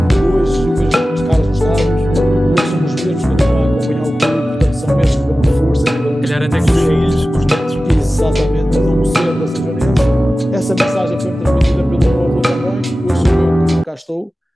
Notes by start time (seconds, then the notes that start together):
Already playing: B2 E3 B3 C#4 D4 B4 F#5
0.07 E1 E3 G3 B3 D4 E4, kick, closed hi-hat
0.11 G4 F#5, shaker
0.51 shaker
0.54 shaker
0.76 F#1, shaker
0.91 B4, cross-stick, closed hi-hat, shaker
1.18 G1
1.33 G1, kick, shaker
1.59 A4, shaker
1.74 closed hi-hat, shaker
2.12 E3 B3 D4, shaker
2.17 F#4 G4 B4
2.57 cross-stick, closed hi-hat, shaker
2.97 closed hi-hat, shaker
3.22 C2, shaker
3.36 B1 B2 A3 B3, kick, closed hi-hat, shaker
3.41 D4 G#4 C#5
3.49 A4
3.80 shaker
3.82 shaker
4.05 shaker
4.20 D5, cross-stick, closed hi-hat, shaker
4.61 kick, shaker
4.88 C#2 C#5, shaker
5.03 kick, closed hi-hat, shaker
5.41 B2 B3 C#4, kick, shaker
5.46 D4 A4 B4
5.86 cross-stick, closed hi-hat, shaker
6.26 shaker
6.51 F2, shaker
6.65 E1 E3 G3 B3 D4 E4, kick, closed hi-hat, shaker
6.69 G4 F#5
7.09 shaker
7.11 shaker
7.33 F#1, shaker
7.49 B4, cross-stick, closed hi-hat, shaker
7.76 G1
7.90 G1, kick, shaker
8.16 A4, shaker
8.32 closed hi-hat, shaker
8.70 E3 B3 D4, shaker
8.75 F#4 G4 B4
9.15 cross-stick, closed hi-hat, shaker
9.55 shaker
9.80 C2, shaker
9.93 B1 B2 A3 B3, kick, closed hi-hat, shaker
9.98 B2 A3 B3 D4 A4 C#5
10.38 shaker
10.40 shaker
10.62 shaker
10.78 D5, cross-stick, closed hi-hat, shaker
11.19 shaker
11.45 C#2 C#5, shaker
11.61 kick, closed hi-hat, shaker
11.99 B2 B3 C#4, kick, shaker
12.04 D4 F#4 B4
12.44 cross-stick, closed hi-hat, shaker
12.84 closed hi-hat, shaker
12.85 shaker
13.09 F2, shaker
13.22 E2 E3 B3 D4, kick, closed hi-hat
13.26 G4 F#5, shaker
13.67 closed hi-hat, shaker
13.69 shaker